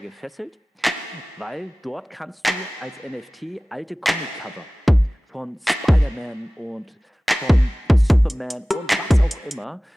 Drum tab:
HH |--------|--------|--------|--------|
CP |----x---|----x---|----x---|----x---|
SD |--------|--------|--------|--------|
BD |--------|--------|--------|o----o--|

HH |--------|xxxxxxxx|
CP |----x---|----x---|
SD |--------|---r----|
BD |-----o-o|o----o--|